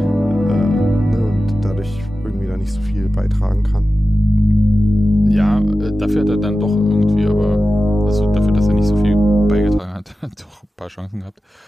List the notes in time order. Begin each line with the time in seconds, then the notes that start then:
Already playing: G#1 G#2 E3 B3 D4
0.80 G#1 G#2, impact